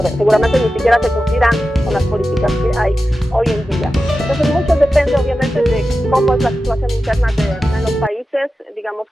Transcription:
Already playing: D2 C#3 F#3 B3 E4 A4
0.05 closed hi-hat
0.29 D4 F#4, muted upright bass stroke, closed hi-hat
0.42 D2 F#4 A4
0.54 snare, closed hi-hat
0.78 C#2 A4 D5, closed hi-hat
1.02 C#2, closed hi-hat
1.27 C#2, kick, closed hi-hat
1.52 A4 C#5, snare, closed hi-hat
1.65 muted upright bass stroke
1.76 B1 C#3 F#3 B3 E4 A4, kick, open hi-hat
1.89 F#4 B4, snare
2.00 F#2, closed hi-hat
2.24 closed hi-hat
2.37 B1, kick
2.48 A1, snare, closed hi-hat
2.73 A1, closed hi-hat
2.97 closed hi-hat
3.10 B1, snare
3.22 kick, closed hi-hat
3.46 F#2, snare, closed hi-hat
3.70 E2 C#3 F#3 B3 E4 A4, snare
3.83 floor tom
3.94 E2 C#3 F#3 B3 E4 G#4 C#5, kick, crash
4.09 D5
4.19 E5, muted upright bass stroke, closed hi-hat
4.32 E2, snare
4.43 D5, snare, closed hi-hat
4.67 D2 C#5, closed hi-hat
4.92 D2, closed hi-hat
5.06 B4, snare
5.17 D2 G#4, kick, closed hi-hat
5.42 snare, closed hi-hat
5.55 A#4, muted upright bass stroke
5.66 A1 C#3 F#3 B3 E4 A4 B4, kick, open hi-hat
5.90 E2, closed hi-hat
6.04 A4
6.15 G4, closed hi-hat
6.28 A1, kick
6.39 G1, snare, closed hi-hat
6.64 G1, closed hi-hat
6.89 closed hi-hat
7.02 A1, snare
7.13 kick, closed hi-hat
7.27 snare
7.38 C#2 E5, snare, closed hi-hat
7.51 F#5
7.62 D2 C#3 F#3 B3 E4 A4, kick, open hi-hat
7.87 A4, closed hi-hat

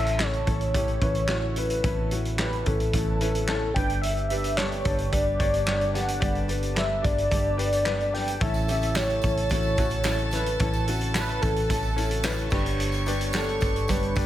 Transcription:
Already playing: A1 A2 C#3 E3 A3 C#4 E4 A4 E5
0.06 closed hi-hat
0.19 A3 C#4 E4 A4 C#5, snare, clap
0.33 closed hi-hat
0.46 A1 A3 C#4 E4 A4, kick, closed hi-hat
0.61 closed hi-hat
0.74 A2 E3 A3 C#4 E4 G4 A4 C#5, kick, closed hi-hat
0.88 closed hi-hat
1.01 A1 C#4 E4 B4, kick, closed hi-hat
1.15 closed hi-hat
1.28 A3 C#4 E4 F#4 A4, snare, clap
1.56 C#4 E4 B4, closed hi-hat
1.70 closed hi-hat
1.84 A1 A2 E3 A3 B3 C#4 E4 A4 B4, kick, closed hi-hat
2.11 A3 C#4 E4 F#4 A4, closed hi-hat
2.25 closed hi-hat
2.39 A3 C#4 E4 G4 A4 B4, snare, clap
2.53 closed hi-hat
2.66 A1 C#4 E4 A4 B4, kick, closed hi-hat
2.80 closed hi-hat
2.93 A1 A2 E3 A3 C#4 E4 A4, kick, closed hi-hat
3.21 C#4 E4 B4, closed hi-hat
3.35 closed hi-hat
3.48 A3 C#4 E4 A4, snare, clap
3.74 G1 G2 D3 G3 B3 D4 G4 B4 G5, kick, closed hi-hat
3.90 closed hi-hat
4.01 E5, closed hi-hat
4.17 closed hi-hat
4.28 D4 G4 B4 E5, closed hi-hat
4.44 closed hi-hat
4.57 G3 D4 G4 A4 B4 C#5, snare, clap
4.72 closed hi-hat
4.84 G1 D4 G4 A4 B4, kick, closed hi-hat
4.98 closed hi-hat
5.11 G3 D4 G4 B4 D5, kick, closed hi-hat
5.39 G1 D4 G4 C#5, kick, closed hi-hat
5.54 closed hi-hat
5.66 G3 D4 G4 B4 C#5, snare, clap
5.81 closed hi-hat
5.93 G2 D4 G4 A4 B4 D5 F#5, snare, closed hi-hat
6.08 closed hi-hat
6.20 G1 G3 D4 G4 B4 D5, kick, closed hi-hat
6.35 closed hi-hat
6.48 D4 G4 B4, closed hi-hat
6.63 closed hi-hat
6.75 G3 D4 G4 B4 E5, snare, clap
7.02 G1 D4 G4 D5, kick, closed hi-hat
7.18 closed hi-hat
7.30 G1 G3 D4 G4 A4 B4, kick, closed hi-hat
7.57 D4 G4 B4, closed hi-hat
7.72 closed hi-hat
7.85 G3 D4 G4 B4, snare, clap
8.00 closed hi-hat
8.13 D4 G4 B4 G5, snare, open hi-hat
8.28 closed hi-hat
8.40 A1 A2 C#3 E3 A3 C#4 E4 A4 E5 A5, kick, closed hi-hat
8.54 closed hi-hat, tambourine
8.68 C#4 E4 G4 A4 E5, closed hi-hat, tambourine
8.82 closed hi-hat, tambourine
8.95 A3 C#4 E4 G4 A4 C#5, snare, clap, tambourine
9.10 closed hi-hat
9.22 A1 C#4 E4 A4, kick, closed hi-hat, tambourine
9.37 closed hi-hat
9.49 A2 E3 A3 C#4 E4 F#4 A4 C#5, kick, closed hi-hat, tambourine
9.63 tambourine
9.77 A1 C#4 E4 F#4, kick, closed hi-hat, tambourine
9.90 closed hi-hat, tambourine
10.04 A3 C#4 E4 A4, snare, clap, tambourine
10.08 A4
10.19 closed hi-hat
10.31 C#4 E4 A4 B4, snare, closed hi-hat, tambourine
10.46 closed hi-hat
10.59 A1 A2 E3 A3 C#4 E4 F#4 A4, kick, closed hi-hat
10.73 closed hi-hat, tambourine
10.87 A3 C#4 E4 F#4 A4, closed hi-hat, tambourine
11.01 closed hi-hat
11.15 A3 C#4 E4 A4 B4, snare, clap, tambourine
11.29 closed hi-hat
11.42 A1 C#4 E4 A4 B4, kick, closed hi-hat, tambourine
11.56 closed hi-hat
11.69 A1 A2 E3 A3 C#4 E4 A4, kick, closed hi-hat, tambourine
11.83 tambourine
11.96 C#4 E4 A4, closed hi-hat, tambourine
12.11 closed hi-hat
12.23 A3 C#4 E4 A4 B4, snare, clap, tambourine
12.38 closed hi-hat
12.50 G1 G2 D3 G3 B3 D4 G4 B4 C#5 C#6, kick, snare, tambourine, crash
12.66 closed hi-hat
12.80 closed hi-hat
12.92 closed hi-hat, tambourine
13.06 G3 B3 D4 G4 B4, closed hi-hat, tambourine
13.21 closed hi-hat
13.33 G3 B3 D4 G4 A4 C#5, snare, clap, tambourine
13.49 closed hi-hat
13.61 G1 D4 G4 B4, kick, closed hi-hat, tambourine
13.76 closed hi-hat
13.88 G2 D3 G3 B3 D4 G4 A4 B4, kick, closed hi-hat, tambourine
14.03 closed hi-hat
14.15 G1 D4 G4 B4, kick, closed hi-hat, tambourine

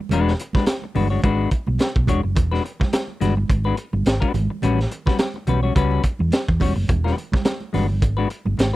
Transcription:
0.00 muted clean electric guitar stroke
0.09 E1 G#3 D4 F#4 B4, closed hi-hat, muted conga, low conga
0.28 snare
0.39 muted clean electric guitar stroke, closed hi-hat
0.53 D4 F#4 B4, muted fingered electric bass stroke, kick, snare, high conga
0.58 G#3
0.66 muted clean electric guitar stroke, snare, closed hi-hat, muted conga
0.82 muted clean electric guitar stroke, muted conga
0.95 G1 G#3 D4 F#4 B4, open hi-hat, low conga
1.10 G#3 D4 F#4 C#5, high conga
1.22 G#1 G#3 D4 F#4 B4, kick, closed hi-hat, muted conga
1.51 kick, closed hi-hat
1.67 B1, muted clean electric guitar stroke, high conga
1.78 muted clean electric guitar stroke, snare, closed hi-hat, muted conga
1.96 B1, kick, muted conga
2.07 E1 G#3 D4 F#4 C#5, kick, closed hi-hat, high conga, low conga
2.23 F#1, muted clean electric guitar stroke
2.35 E1, muted clean electric guitar stroke, kick, closed hi-hat, muted conga, low conga
2.51 G#3 D4 F#4 B4, snare, muted conga
2.65 muted clean electric guitar stroke, closed hi-hat
2.80 muted clean electric guitar stroke, muted fingered electric bass stroke, kick, snare, high conga
2.93 muted clean electric guitar stroke, snare, closed hi-hat
3.08 muted conga
3.21 G1 G#3 D4 F#4 B4, snare, closed hi-hat, low conga
3.37 muted clean electric guitar stroke, high conga
3.48 G#1, muted clean electric guitar stroke, kick, closed hi-hat, muted conga
3.64 G#3 D4 F#4 B4, muted conga
3.77 closed hi-hat
3.93 G1, muted clean electric guitar stroke, high conga
4.05 G#1, muted clean electric guitar stroke, snare, closed hi-hat, muted conga
4.20 G#3 D4 F#4 B4, kick, muted conga
4.34 G#1, closed hi-hat, high conga, low conga
4.50 muted clean electric guitar stroke
4.62 A1 G3 C#4 F#4 B4, closed hi-hat, low conga
4.79 snare, muted conga
4.91 muted clean electric guitar stroke, closed hi-hat
5.06 G3 C#4 F#4 B4, muted fingered electric bass stroke, kick, snare, high conga
5.18 muted clean electric guitar stroke, snare, closed hi-hat
5.34 muted clean electric guitar stroke, muted conga
5.47 B1 G3 C#4 F#4 B4, closed hi-hat, low conga
5.63 G3 C#4 F#4 C#5, high conga
5.75 C#2 G3 C#4 F#4 B4, kick, closed hi-hat
5.91 muted conga
6.03 muted clean electric guitar stroke, kick, closed hi-hat
6.19 E2, muted clean electric guitar stroke, high conga
6.31 muted clean electric guitar stroke, snare, closed hi-hat, muted conga
6.48 E2, kick
6.60 E1 G3 C#4 F#4 C#5, kick, open hi-hat, high conga, low conga
6.76 F#1, muted clean electric guitar stroke
6.88 E1, muted clean electric guitar stroke, kick, closed hi-hat, low conga
7.04 G#3 D4 F#4 B4, snare, muted conga
7.16 muted clean electric guitar stroke, closed hi-hat
7.32 muted clean electric guitar stroke, muted fingered electric bass stroke, kick, snare, high conga
7.45 muted clean electric guitar stroke, snare, closed hi-hat, muted conga
7.61 muted conga
7.73 G1 G#3 D4 F#4 B4, snare, open hi-hat, low conga
7.90 high conga
8.01 G#1, muted clean electric guitar stroke, kick, closed hi-hat, muted conga
8.17 G#3 D4 F#4 B4, muted conga
8.30 closed hi-hat
8.45 G1, muted clean electric guitar stroke, high conga
8.57 G#1, muted clean electric guitar stroke, snare, closed hi-hat, muted conga

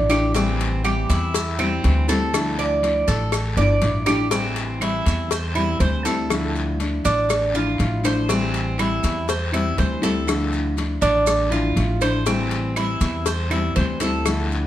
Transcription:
Already playing: A1
0.09 F3 A3 D4 E4 G4, cowbell, short guiro, claves, maracas
0.34 E3 G3 C4 E4, cowbell, long guiro, maracas
0.60 cowbell, maracas
0.83 E3 G3 C4 E4 G4, cowbell, short guiro, claves, maracas
1.09 E2 E4, cowbell, short guiro, maracas
1.34 muted nylon-string guitar stroke, cowbell, long guiro, maracas
1.59 G3 C4 E4, claves, maracas
1.83 D2 E3 G3 C4 E4, cowbell, short guiro, maracas
2.08 G3 C4 E4 A4, cowbell, short guiro, maracas
2.33 D3 F3 A3 D4 E4, cowbell, long guiro, claves, maracas
2.59 D5, maracas
2.82 F3 A3 D4 E4, cowbell, short guiro, maracas
3.08 A1 A4, cowbell, short guiro, maracas
3.32 muted nylon-string guitar stroke, cowbell, long guiro, claves, maracas
3.57 G1 F3 A3 D4 E4 D5, maracas
3.81 A1 F3 A3 D4 E4, cowbell, short guiro, maracas
4.06 F3 A3 D4 E4 G4, cowbell, short guiro, claves, maracas
4.30 E3 G3 C4 E4, cowbell, long guiro, maracas
4.56 cowbell, maracas
4.80 E3 G3 C4 E4, cowbell, short guiro, claves, maracas
5.06 E2, cowbell, short guiro, maracas
5.30 C5, muted nylon-string guitar stroke, cowbell, long guiro, maracas
5.55 G3 C4 E4, claves, maracas
5.79 D2 E3 G3 C4 E4 C5, cowbell, short guiro, maracas
6.05 G3 C4 E4 A4, cowbell, short guiro, maracas
6.30 D3 F3 A3 D4 E4, cowbell, long guiro, claves, maracas
6.56 maracas
6.79 F3 A3 D4 E4, cowbell, short guiro, maracas
7.04 A1 D4, cowbell, short guiro, maracas
7.29 muted nylon-string guitar stroke, cowbell, long guiro, claves, maracas
7.54 F3 A3 D4 E4 F4, maracas
7.78 A1 F3 A3 D4 E4, cowbell, short guiro, maracas
8.03 F3 A3 D4 E4 C5, cowbell, short guiro, claves, maracas
8.29 E3 G3 C4 E4, cowbell, long guiro, maracas
8.54 cowbell, maracas
8.78 E3 G3 C4 E4, cowbell, short guiro, claves, maracas
9.03 E2, cowbell, short guiro, maracas
9.28 C5, muted nylon-string guitar stroke, cowbell, long guiro, maracas
9.52 G3 C4 E4, claves, maracas
9.77 D2 E3 G3 C4 E4 C5, cowbell, short guiro, maracas
10.02 G3 C4 E4 A4, cowbell, short guiro, maracas
10.27 D3 F3 A3 D4 E4, cowbell, long guiro, claves, maracas
10.53 maracas
10.77 F3 A3 D4 E4, cowbell, short guiro, maracas
11.01 A1 D4, cowbell, short guiro, maracas
11.26 muted nylon-string guitar stroke, cowbell, long guiro, claves, maracas
11.50 F3 A3 D4 E4 F4, maracas
11.76 A1 F3 A3 D4 E4, cowbell, short guiro, maracas
12.01 F3 A3 D4 E4 C5, cowbell, short guiro, claves, maracas
12.25 E3 G3 C4 E4, cowbell, long guiro, maracas
12.51 cowbell, maracas
12.75 E3 G3 C4 E4, cowbell, short guiro, claves, maracas
13.01 E2, cowbell, short guiro, maracas
13.26 C5, muted nylon-string guitar stroke, cowbell, long guiro, maracas
13.50 G3 C4 E4, claves, maracas
13.76 D2 E3 G3 C4 E4 C5, cowbell, short guiro, maracas
14.00 G3 C4 E4 A4, cowbell, short guiro, maracas
14.26 D3 F3 A3 D4 E4, cowbell, long guiro, claves, maracas
14.52 maracas

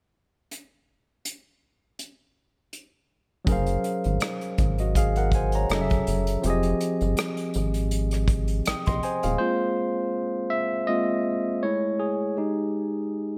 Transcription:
0.51 closed hi-hat
1.25 closed hi-hat
1.99 closed hi-hat
2.73 closed hi-hat
3.45 F#1 F#3 C#4 G#4, kick, closed hi-hat
3.49 A#4 C5 F5
3.66 closed hi-hat
3.84 closed hi-hat
4.04 G#1, closed hi-hat
4.20 cross-stick, closed hi-hat
4.41 closed hi-hat
4.58 G#1, kick, closed hi-hat
4.78 F#4 D#5, closed hi-hat
4.95 G#4 F5, kick, closed hi-hat
5.16 A#4 F#5, closed hi-hat
5.32 G#5, kick, closed hi-hat
5.36 C5
5.52 C#5 A#5, closed hi-hat
5.69 F#1 F#3 C#4 G#4, cross-stick, closed hi-hat
5.74 A4 D#5
5.81 E5
5.90 kick, closed hi-hat
6.07 F#1, closed hi-hat
6.27 closed hi-hat
6.42 F1 F3 C4 G4, closed hi-hat
6.47 G#4 D#5
6.63 closed hi-hat
6.80 closed hi-hat
7.01 G1, closed hi-hat
7.17 cross-stick, closed hi-hat
7.37 closed hi-hat
7.54 G#1, closed hi-hat
7.74 closed hi-hat
7.91 closed hi-hat
8.11 cross-stick, closed hi-hat
8.28 kick, cross-stick, closed hi-hat
8.48 closed hi-hat
8.65 A#1 G5 D#6, cross-stick, closed hi-hat
8.86 A#1 D#5 C6, kick, closed hi-hat
9.03 C5 G#5, closed hi-hat
9.23 D#1 G#4 F5, closed hi-hat
9.38 G#3 A#3 C4 F4 C5
10.50 E5
10.87 G#3 A#3 C4 F4 D#5
11.63 G#3 A3 E4 C#5
12.00 G#4
12.37 G#3 D#4 G4

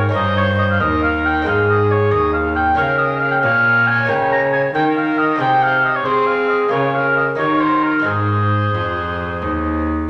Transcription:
Already playing: G#2 A#4
0.09 C#4 D#4 A#4
0.14 G2 C5 D#5
0.37 C#5
0.58 D#5
0.71 F5
0.80 D#2 A#4 D#5
1.03 F5
1.25 G5
1.42 C4 D#4 G#4 C5
1.46 G#2 F5
1.69 D#5
1.91 C#5
2.11 D#2 D#5
2.33 F5
2.56 G5
2.75 C#3 A#3 C#4 A#4 C#5 F5
2.98 D#5
3.20 F5
3.31 G5
3.41 A#2 C#5 F5
3.87 G#5
4.05 C#3 A#3 D#4 A#4
4.10 C#3 G5
4.32 A#5
4.53 G#5
4.73 D#3 A#4 G5
4.96 F5
5.18 D#5
5.36 C4 D#4 G#4
5.40 C3 C5 G5
5.63 F5
5.84 D#5
5.96 C#5
6.05 C4 G#4 C5
6.27 F5
6.49 D#5
6.68 A#3 F4 A#4 C#5
6.72 C#3 A#4
6.94 F5
7.16 D#5
7.35 A#3 D#4 G4 C#5
7.39 D#3 A#4
7.60 C5
7.83 A#4
8.00 G#3 C4 D#4
8.04 G#2 G#4 C5
8.75 F2
9.42 D#2

